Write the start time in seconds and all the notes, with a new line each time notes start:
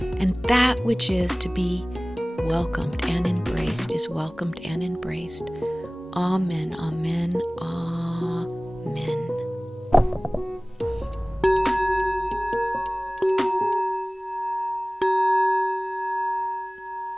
Already playing: D#3 A#3 C#4 F#4
0.01 D#1 F#4
0.12 A#1, closed hi-hat
0.23 closed hi-hat
0.44 B1 B3 A#4, closed hi-hat
0.65 B4
0.77 B2, closed hi-hat
1.09 B1, closed hi-hat
1.20 B1, closed hi-hat
1.30 F#4, snare, clap, closed hi-hat
1.64 closed hi-hat
1.95 G#4, closed hi-hat
2.17 A#4, closed hi-hat
2.38 G#1 B4
2.50 cross-stick, closed hi-hat
2.60 G#1
2.82 D#3, closed hi-hat
2.93 B1, closed hi-hat
3.03 F#4, snare, clap, closed hi-hat
3.25 G#2 G#4, cross-stick
3.36 closed hi-hat
3.46 G#1 F#4, snare
3.58 snare, closed hi-hat
3.68 B2, snare, closed hi-hat
3.79 snare
3.90 D#2 D#3 C#4 F#4 A#4
4.11 C#5
4.75 F#4
5.40 G#4
5.62 A#4
5.84 C#5
6.48 F#4
6.70 G#4
6.92 F#4
7.35 D#4 A#4 B4
7.56 B4
8.21 F#4
8.86 G#4
9.08 A#4
9.29 B4
9.94 F#4
10.16 G#4
10.37 F#4
10.80 A#4, closed hi-hat, impact
11.02 C#5
11.13 closed hi-hat
11.45 closed hi-hat
11.56 closed hi-hat
11.66 F#4, snare, clap, closed hi-hat
12.00 closed hi-hat
12.31 G#4, closed hi-hat
12.53 A#4, closed hi-hat
12.74 C#5
12.86 closed hi-hat
13.18 closed hi-hat
13.29 closed hi-hat
13.39 F#4, snare, clap, closed hi-hat
13.61 G#4
13.72 closed hi-hat